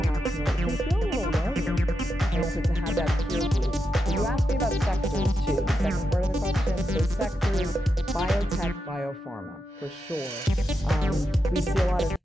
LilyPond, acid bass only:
\new Staff \with { instrumentName = "Acid bass" } { \clef bass \time 4/4 \key g \phrygian \tempo 4 = 138 f16 f16 c'16 r16 g16 f16 e16 r8 f16 c'16 f'16 a16 f16 f16 f16 | f16 f16 c'16 r16 g16 f16 e16 r8 f16 a16 f16 f16 f16 a16 f'16 | g16 g16 d'16 r16 aes16 g16 f16 r8 g16 d'16 g'16 bes16 g16 g16 g16 | g16 g16 d'16 r16 aes16 g16 f16 r8 g16 d'16 g'16 bes16 g16 g16 g16 |
f16 f16 c'16 r16 g16 f16 e16 r8 f16 c'16 f'16 a16 f16 f16 f16 | r1 | g16 g16 d'16 r16 aes16 g16 f16 r8 g16 d'16 g'16 bes16 g16 g16 g16 | }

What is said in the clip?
an entrepreneur. It can feel a little lonely, right? So to have that peer group. But you asked me about sectors too, the second part of the question. So sectors, biotech, biopharma, for sure. Um, we see a lot of